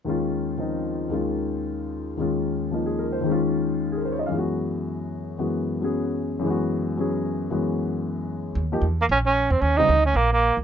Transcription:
0.05 D#2 D#3 G#3 C#4
0.09 F4
0.58 D#3 F3 C4 D#4
1.09 D#2 D#3 G#3 C#4
1.13 F4
2.17 D#2 D#3 G#3 C#4
2.21 F4
2.71 F3 A#3 D#4 F4
2.86 G#4
2.99 A#4
3.12 C5
3.21 D#2 D#3
3.26 G#3 C#4
3.32 F4
3.92 G#4
3.98 A#4
4.05 C5
4.12 C#5
4.19 D#5
4.26 F#2 F5
4.30 E3 G#3
4.35 B3 F#4
5.38 F#2 E3 G#3 B3 F#4
5.81 F#3 B3 C#4 G#4
6.39 F#2 E3
6.44 G#3 B3
6.50 F#4
6.97 F#3 B3 C#4 G#4
7.51 F#2 E3 G#3 B3 F#4
8.55 D#2
8.72 F3 A#3 D#4 G4
8.82 E2
9.01 A#3
9.09 A#1 C#4
9.26 C#4
9.50 E2 C4
9.61 D#2 C#4
9.77 C#3 G3 C4 D#4
9.89 D2
10.05 C#4
10.14 A#1 A#3
10.33 A#3
10.57 C#2

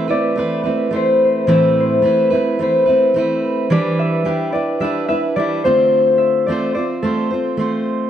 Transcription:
Already playing: E3 E5
0.08 A3 C4 E4 B4 D5
0.36 A3 C4 E4 B4
0.64 A3 C4 E4 B4
0.91 A3 C4 E4 B4
0.96 C5
1.25 C5
1.47 A2 E3 A3 C4 E4 B4
1.52 E5
1.80 C5
2.02 A3 C4 E4 B4
2.08 B4
2.30 A3 C4 E4 B4
2.35 B4
2.59 A3 C4 E4 B4 C5
2.86 A3 C4 E4 B4
3.14 A3 C4 E4
3.18 B4
3.70 E3 G3 D4 E4 B4 D5
3.99 E5
4.25 G3 D4 E4 B4 G5
4.52 D4 E4 B4 D5
4.80 G3 D4 E4 E5
4.84 B4
5.08 D4 E4 B4 E5
5.36 G3 D4 E4 D5
5.40 B4
5.64 D3 A3 C4 F4 C5
6.18 E5
6.46 A3 C4 F4 D5
6.52 C5
6.74 C4 F4 C5 D5
7.02 A3 C4 F4 A4 C5
7.30 C4 F4 C5
7.57 A3 C4 F4 C5

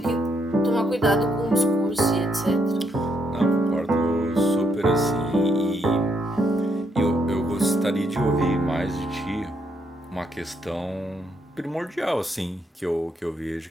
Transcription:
0.04 E2
0.53 E3 G3 D4
1.02 A#1 D3
1.51 E3 G3 D4
1.99 A1
2.46 G3 A3 C#4
2.94 E1
3.41 G3 A3 C#4
3.89 E2
4.36 E3 G3 D4
4.83 A#1 D3
5.33 E3 G3 D4
5.84 A1
6.37 G3 A3 C#4
6.96 E1 E2
7.60 G3 A3 C#4
8.16 D2
8.25 D3
8.33 F3
8.41 C4

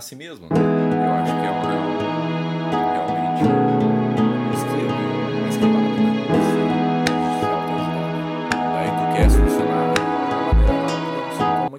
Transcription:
0.51 E3 G#3
0.55 E3 B3 D#4 G#4
0.60 G#4
0.91 B3
1.27 B3 D#4 G#4
1.63 G#4
2.00 D#4
2.72 B3 D#4 G#4
3.08 B3
3.40 B2 D#3 A3 C#4
3.44 A3 B3 C#4 G#4
3.49 G#4
3.80 A3
4.17 A3 D#4 G#4
4.53 G#4
4.89 D#4
5.62 A3 D#4 G#4
5.98 A3
6.29 E3 G#3
6.34 E3 B3 D#4
6.39 G4
6.45 G#4
6.70 B3
7.06 B3 D#4 G#4, finger snap
7.42 G#4
7.78 D#4
8.50 B3 D#4 G#4, finger snap
8.87 B3
9.18 E3 B3
9.23 E3 C#4 D#4 B4, kick
9.28 G4
9.34 G#4
9.59 B3
9.95 B3 D#4 G#4, finger snap
10.31 G#4
10.52 kick
10.67 C#4
10.88 D#4
11.39 B3 D#4 G#4

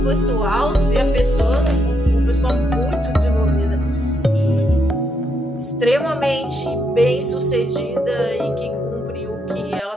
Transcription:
Already playing: E1 E3 C#4 E4 G#4 E5
0.74 E1 D5
0.96 C#5
1.18 E1 B4
1.39 B1 D3 B3 E5
2.06 B1
2.50 D5
2.72 F#5
2.93 E5
3.15 C#2 C#3 B3 D#4 E4 D#5
4.25 G#2 C#5
4.68 C#2
4.90 E2 C#3 F#4 G#4 F#5
6.00 E5
6.22 G#5
6.44 F#5
6.66 E5
7.76 D5
7.96 C#5
8.18 B4
8.40 B2 F#3 D4 C#5 E5
9.50 D5
9.73 F#5

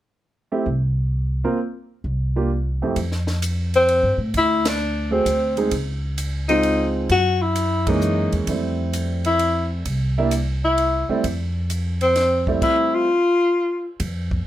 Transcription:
0.52 A3 C4 E4 G4
0.66 C2
1.44 A#3 C4 F4 A#4
2.04 C2
2.36 A#3 D4 F4 G4
2.82 F2 A3 C4 E4 G4
2.96 F2, kick, ride
3.12 snare
3.27 snare
3.42 hi-hat pedal, ride
3.74 C4, ride
3.89 ride
4.03 G2
4.18 A2
4.34 D2 E4, kick, ride
4.65 D4, snare, ride
5.11 A3 C4 F#4 G#4
5.26 D2, hi-hat pedal, ride
5.57 G#3 C4 D#4 G#4, ride
5.71 C#2, kick, ride
6.18 hi-hat pedal, ride
6.48 G#3 C4 D#4 F4, ride
6.63 ride
7.09 F#2 F#4, kick, ride
7.42 E4
7.56 hi-hat pedal, ride
7.87 E3 G#3 A#3 C#4 D#4, kick, ride
8.01 hi-hat pedal
8.32 E2, ride
8.47 F2 G3 A3 C4 E4, kick, ride
8.93 hi-hat pedal, ride
9.25 E4, ride
9.39 ride
9.85 C2, kick, ride
10.18 G3 A#3 D4 E4
10.31 hi-hat pedal, ride
10.64 E4
10.78 ride
11.09 G3 A3 C4 E4, muted upright bass stroke
11.24 F2, kick, ride
11.70 hi-hat pedal, ride
12.01 C4, ride
12.16 snare, ride
12.47 G3 A3 C4 E4, kick
12.62 E4, kick, crash
12.94 F4
14.00 F2, kick, ride
14.31 kick

